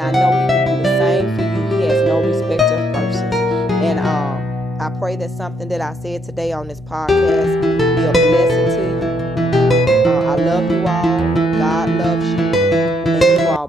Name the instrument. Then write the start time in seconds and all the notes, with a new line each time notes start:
nylon-string guitar
Already playing: C3 E4 C5
0.14 G3 F#5
0.32 G4
0.49 E5
0.66 E4
0.84 G3 D5
1.01 G4
1.20 A2
1.39 E4
1.55 G3
1.71 G4
1.90 C5
2.06 E4
2.23 G3
2.42 G4
2.59 A#2 D#5
2.78 E4
2.94 F#3 C#5
3.14 F#4
3.32 A#4
3.51 E4
3.69 F#3 G#4
3.89 F#4
4.00 B2 F#3 D#4
4.05 F#4
7.09 E2 G4
7.28 E3 E4
7.44 E3
7.62 E3 E4
7.79 B2 A4
7.97 E3 E4
8.14 E3 B4
8.32 E3 E4
8.49 B2 A4
8.66 E3 E4
8.83 B2
9.01 E3 E4
9.19 E3
9.37 E3 E4
9.53 B2 G4
9.70 E3 E4 B4
9.87 A2 C5
10.05 E3 E4
10.21 E3
10.37 E3 E4
10.52 A3
10.70 E3 E4
10.86 E3
11.03 E3 E4
11.19 E2
11.36 E3 E4
11.53 A3
11.71 E3 E4
11.87 E3
12.04 E3 E4
12.21 A3
12.38 E3 E4
12.53 G2 B4
12.71 E3 E4
12.88 E3
13.06 E3 E4
13.21 G3 C5
13.38 E3 E4 E5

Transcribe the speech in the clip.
I know he can do the same for you. He has no respect of persons. And um I pray that something that I said today on this podcast be a blessing to you. Uh, I love you all. God loves you and you all